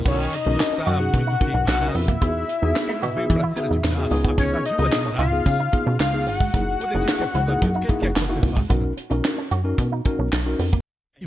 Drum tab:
CC |x---------------|----------------|----------------|----------------|
HH |--x-x-x-x-x-x-ox|x-x-x-x-x-x-x-ox|x-xxx-x-x-x-x-o-|x-x-x-x-x-x-x-o-|
CP |----x-------x---|----x-------x---|----x-------x---|----x-------x---|
SD |----o-------o---|----o-------o---|----o-------o---|----o-------o---|
BD |o-------o-o----o|o-------o------o|o-------o-o----o|o-------o-o---oo|

CC |----------------|
HH |x-xxx-x-x-x-x-ox|
CP |----x-------x---|
SD |----o-------o---|
BD |o-------o-o----o|